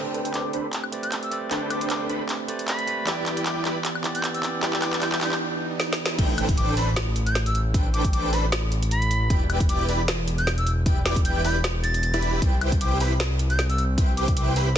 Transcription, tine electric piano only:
Already playing: A3 C4 G4 D5 B5
0.91 A3 G4 B4 C5 D5
1.30 A3 G4 B4 C5 D5
1.49 A3 C4 G4 B5
1.53 D5
2.47 A3 G4 B4 C5 D5
2.86 A3 G4 B4 C5 D5
3.05 E3 B3 G4
3.09 D5
4.03 E3 B3 G4 D5
4.42 E3 B3 G4 D5
4.61 E3 B3 G4 D5

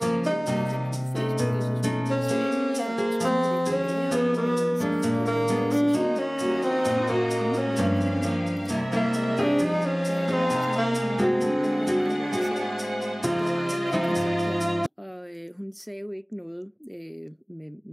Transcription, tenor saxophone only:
Already playing: A#3
0.26 D#4
2.10 C#4
2.79 A#3
3.24 C4
3.71 C#4
4.14 B3
4.37 B3
4.82 A#3
5.27 A#3
5.72 D4
5.95 D#4
6.19 C#4
6.63 C4
7.10 A#3
7.58 C#4
8.95 A#3
9.41 D4
9.64 D#4
9.86 C#4
10.32 C4
10.77 A#3
11.23 C4
13.24 F4
13.92 F4

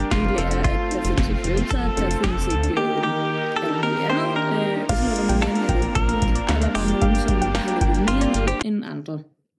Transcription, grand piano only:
Already playing: D4 G4 A#4
0.38 C4 F4 A4
1.97 C4 F4 A4
2.77 A#3 D#4 G4
4.10 A#3 D#4 G4
4.89 A#3 D4 F4
5.42 A#3 D4
6.75 A#3 D4 F4
7.02 A#3 D4 G4
7.55 A#3 D4 G4

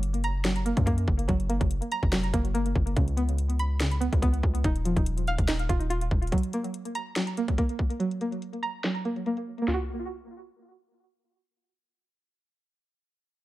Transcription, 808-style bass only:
Already playing: F#1
0.77 F#2
1.08 F#1
1.29 F#1
1.61 F#1
2.03 F1
2.34 F#1
2.75 F#1
2.97 C#2
4.13 C#2
4.43 C#2
4.64 D#1
4.96 D#1
5.38 D#1
5.69 D#1
6.11 D#1

